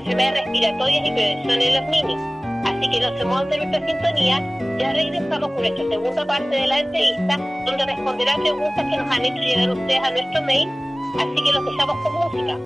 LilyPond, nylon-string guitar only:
\new Staff \with { instrumentName = "Nylon-string guitar" } { \time 4/4 \key fis \phrygian \tempo 4 = 152 << { <ais dis' gis'>8 r8 <ais dis' gis'>4. <ais dis' gis'>4 <cis' f' g'>8~ | <cis' f' g'>4 <des' f' g'>4. <des' f' g'>4. | <fis cis' e'>4 <fis cis' e'>4. <fis cis' e'>4 <g b e'>8~ | <g b e'>4 <g b e'>8 r8 <cis' e' ais'>8 <cis' e' ais'>4. |
\key b \minor <d' a' cis''>8 <d' a'>2 <d' a' cis''>4. | <d' fis' b'>8 r8 <d' fis' b'>8 r8 <b d' eis'>8 <b d' eis'>8 <b d' eis'>4 | <cis' e' a'>8 <cis' e' a'>2 <cis' e' a'>4. | <c' fis' b'>4 <c' fis'>2 <c' fis' b'>4 | } \\ { fis2 cis2 | ees2 bes,2 | d2 a,2 | cis2 fis2 |
b2 fis2 | gis2 cis2 | fis2 cis2 | d2 a,2 | } >> }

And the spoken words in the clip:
enfermedades respiratorias y prevención en los niños. Así que no se muevan de nuestra sintonía. Ya regresamos con nuestra segunda parte de la entrevista, donde responderá preguntas que nos han hecho llegar ustedes a nuestro mail Así que los dejamos con música,